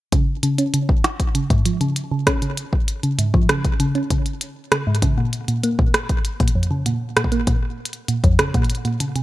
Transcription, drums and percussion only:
0.12 kick, closed hi-hat
0.43 closed hi-hat
0.58 closed hi-hat
0.74 closed hi-hat
0.89 kick
1.04 cross-stick, closed hi-hat
1.20 kick, closed hi-hat
1.35 closed hi-hat
1.50 kick, closed hi-hat
1.66 closed hi-hat
1.81 closed hi-hat
1.96 closed hi-hat
2.27 kick, cross-stick, closed hi-hat
2.42 closed hi-hat
2.57 closed hi-hat
2.73 kick
2.88 closed hi-hat
3.03 closed hi-hat
3.19 closed hi-hat
3.34 kick
3.49 cross-stick, closed hi-hat
3.65 kick, closed hi-hat
3.80 closed hi-hat
3.95 closed hi-hat
4.10 kick, closed hi-hat
4.26 closed hi-hat
4.41 closed hi-hat
4.72 cross-stick, closed hi-hat
4.95 closed hi-hat
5.02 kick, closed hi-hat
5.33 closed hi-hat
5.48 closed hi-hat
5.64 closed hi-hat
5.79 kick
5.94 cross-stick, closed hi-hat
6.09 kick, closed hi-hat
6.25 closed hi-hat
6.40 kick, closed hi-hat
6.48 closed hi-hat
6.63 closed hi-hat
6.86 closed hi-hat
7.17 cross-stick, closed hi-hat
7.24 kick
7.32 closed hi-hat
7.47 kick, closed hi-hat
7.85 closed hi-hat
7.93 closed hi-hat
8.08 closed hi-hat
8.24 kick, closed hi-hat
8.39 cross-stick, closed hi-hat
8.54 kick, closed hi-hat
8.64 closed hi-hat
8.70 closed hi-hat
8.75 closed hi-hat
8.85 closed hi-hat
9.00 closed hi-hat
9.16 closed hi-hat

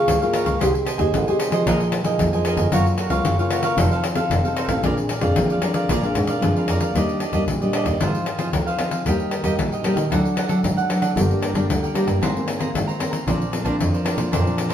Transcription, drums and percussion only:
0.08 pandeiro
0.22 pandeiro
0.34 pandeiro
0.46 pandeiro
0.61 pandeiro
0.75 pandeiro
0.86 pandeiro
0.99 pandeiro
1.14 pandeiro
1.28 pandeiro
1.40 pandeiro
1.52 pandeiro
1.67 pandeiro
1.80 pandeiro
1.92 pandeiro
2.04 pandeiro
2.19 pandeiro
2.33 pandeiro
2.45 pandeiro
2.57 pandeiro
2.72 pandeiro
2.86 pandeiro
2.98 pandeiro
3.10 pandeiro
3.25 pandeiro
3.39 pandeiro
3.50 pandeiro
3.63 pandeiro
3.78 pandeiro
3.92 pandeiro
4.04 pandeiro
4.15 pandeiro
4.31 pandeiro
4.45 pandeiro
4.57 pandeiro
4.69 pandeiro
4.84 pandeiro
4.98 pandeiro
5.09 pandeiro
5.21 pandeiro
5.36 pandeiro
5.50 pandeiro
5.62 pandeiro
5.74 pandeiro
5.89 pandeiro
6.03 pandeiro
6.15 pandeiro
6.27 pandeiro
6.42 pandeiro
6.56 pandeiro
6.68 pandeiro
6.80 pandeiro
6.96 pandeiro
7.09 pandeiro
7.20 pandeiro
7.33 pandeiro
7.48 pandeiro
7.62 pandeiro
7.73 pandeiro
7.86 pandeiro
8.01 pandeiro
8.15 pandeiro
8.26 pandeiro
8.39 pandeiro
8.53 pandeiro
8.68 pandeiro
8.79 pandeiro
8.91 pandeiro
9.06 pandeiro
9.20 pandeiro
9.31 pandeiro
9.44 pandeiro
9.59 pandeiro
9.72 pandeiro
9.84 pandeiro
9.97 pandeiro
10.12 pandeiro
10.25 pandeiro
10.37 pandeiro
10.49 pandeiro
10.64 pandeiro
10.78 pandeiro
10.90 pandeiro
11.02 pandeiro
11.17 pandeiro
11.31 pandeiro
11.43 pandeiro
11.55 pandeiro
11.70 pandeiro
11.84 pandeiro
11.95 pandeiro
12.08 pandeiro
12.23 pandeiro
12.37 pandeiro
12.48 pandeiro
12.60 pandeiro
12.75 pandeiro
12.89 pandeiro
13.00 pandeiro
13.13 pandeiro
13.28 pandeiro
13.42 pandeiro
13.53 pandeiro
13.66 pandeiro
13.81 pandeiro
13.94 pandeiro
14.06 pandeiro
14.18 pandeiro
14.33 pandeiro
14.47 pandeiro
14.58 pandeiro
14.70 pandeiro

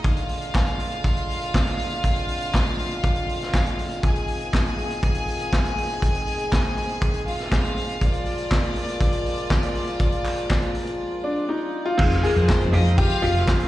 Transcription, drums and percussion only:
0.04 kick, closed hi-hat
0.17 closed hi-hat
0.29 open hi-hat
0.42 closed hi-hat
0.55 kick, snare, clap
0.67 closed hi-hat
0.80 open hi-hat
0.92 closed hi-hat
1.04 kick, closed hi-hat
1.17 closed hi-hat
1.30 open hi-hat
1.42 closed hi-hat
1.54 kick, snare, clap
1.67 closed hi-hat
1.79 open hi-hat
1.91 closed hi-hat
2.04 kick, closed hi-hat
2.16 closed hi-hat
2.28 open hi-hat
2.41 closed hi-hat
2.54 kick, snare, clap
2.66 closed hi-hat
2.79 open hi-hat
2.91 closed hi-hat
3.04 kick, closed hi-hat
3.16 closed hi-hat
3.29 open hi-hat
3.41 snare, closed hi-hat
3.54 kick, snare, clap
3.66 closed hi-hat
3.79 open hi-hat
3.91 closed hi-hat
4.03 kick, closed hi-hat
4.16 closed hi-hat
4.28 open hi-hat
4.40 closed hi-hat
4.53 kick, snare, clap
4.66 closed hi-hat
4.78 open hi-hat
4.90 closed hi-hat
5.03 kick, closed hi-hat
5.15 closed hi-hat
5.28 open hi-hat
5.40 closed hi-hat
5.53 kick, snare, clap
5.65 closed hi-hat
5.78 open hi-hat
5.90 closed hi-hat
6.02 kick, closed hi-hat
6.15 closed hi-hat
6.27 open hi-hat
6.39 closed hi-hat
6.52 kick, snare, clap
6.64 closed hi-hat
6.77 open hi-hat
6.89 closed hi-hat
7.02 kick, closed hi-hat
7.14 closed hi-hat
7.28 open hi-hat
7.39 snare, closed hi-hat
7.52 kick, snare, clap
7.64 closed hi-hat
7.77 open hi-hat
7.89 closed hi-hat
8.01 kick, closed hi-hat
8.13 closed hi-hat
8.26 open hi-hat
8.38 closed hi-hat
8.51 kick, snare, clap
8.63 closed hi-hat
8.76 open hi-hat
8.88 closed hi-hat
9.00 kick, closed hi-hat
9.12 closed hi-hat
9.26 open hi-hat
9.37 closed hi-hat
9.50 kick, snare, clap
9.63 closed hi-hat
9.75 open hi-hat
9.87 closed hi-hat
9.99 kick, closed hi-hat
10.12 closed hi-hat
10.24 clap, open hi-hat
10.37 closed hi-hat
10.50 kick, snare, clap
10.62 closed hi-hat
10.75 open hi-hat
10.87 closed hi-hat
11.99 kick, crash
12.11 closed hi-hat
12.24 open hi-hat
12.36 closed hi-hat
12.49 kick, snare, clap
12.61 closed hi-hat
12.73 open hi-hat
12.86 closed hi-hat
12.98 kick, closed hi-hat
13.10 closed hi-hat
13.23 open hi-hat
13.35 snare, closed hi-hat
13.48 kick, snare, clap
13.60 closed hi-hat

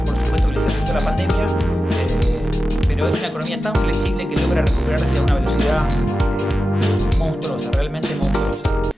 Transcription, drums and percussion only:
0.06 closed hi-hat
0.25 closed hi-hat
0.38 kick
0.68 snare, closed hi-hat
0.86 closed hi-hat
0.99 tambourine
1.18 closed hi-hat
1.30 kick, closed hi-hat
1.48 closed hi-hat
1.61 kick
1.91 snare, closed hi-hat
2.08 closed hi-hat
2.22 kick, tambourine
2.53 closed hi-hat
2.70 closed hi-hat
2.83 kick
3.13 snare, closed hi-hat
3.32 closed hi-hat
3.41 cross-stick, closed hi-hat
3.45 tambourine
3.51 closed hi-hat
3.63 closed hi-hat
3.75 kick, closed hi-hat
3.93 closed hi-hat
4.06 kick
4.36 snare, closed hi-hat
4.67 kick, tambourine
4.85 cross-stick
4.88 cross-stick
4.91 cross-stick
4.95 cross-stick, closed hi-hat
4.98 cross-stick
5.02 cross-stick
5.07 cross-stick
5.11 cross-stick
5.15 closed hi-hat
5.28 kick
5.59 snare, closed hi-hat
5.77 closed hi-hat
5.90 tambourine
6.07 closed hi-hat
6.20 kick, closed hi-hat
6.39 closed hi-hat
6.51 kick
6.81 snare, closed hi-hat
6.99 closed hi-hat
7.12 kick, tambourine
7.43 closed hi-hat
7.61 closed hi-hat
7.73 kick
8.03 snare, closed hi-hat
8.22 closed hi-hat
8.34 cross-stick, tambourine
8.52 closed hi-hat
8.64 kick, closed hi-hat
8.83 closed hi-hat

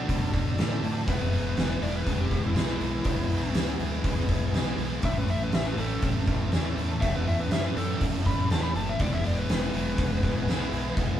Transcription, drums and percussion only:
0.09 kick, open hi-hat
0.34 kick, open hi-hat
0.58 snare, open hi-hat
0.84 open hi-hat
1.08 kick, open hi-hat
1.32 open hi-hat
1.57 snare, open hi-hat
1.83 open hi-hat
2.07 kick, open hi-hat
2.31 kick, open hi-hat
2.56 snare, open hi-hat
2.80 open hi-hat
3.04 kick, open hi-hat
3.30 open hi-hat
3.55 snare, open hi-hat
3.80 open hi-hat
4.04 kick, open hi-hat
4.28 kick, open hi-hat
4.54 snare, open hi-hat
4.78 open hi-hat
5.02 kick, open hi-hat
5.28 open hi-hat
5.52 snare, open hi-hat
5.78 open hi-hat
6.02 kick, open hi-hat
6.27 kick, open hi-hat
6.52 snare, open hi-hat
6.78 open hi-hat
7.02 kick, open hi-hat
7.27 open hi-hat
7.51 snare, open hi-hat
7.76 open hi-hat
8.01 kick, open hi-hat
8.25 kick, open hi-hat
8.50 snare, open hi-hat
8.75 open hi-hat
8.99 kick, open hi-hat
9.24 open hi-hat
9.49 snare, open hi-hat
9.74 open hi-hat
9.98 kick, open hi-hat
10.23 kick, open hi-hat
10.48 snare, open hi-hat
10.73 open hi-hat
10.97 kick, open hi-hat

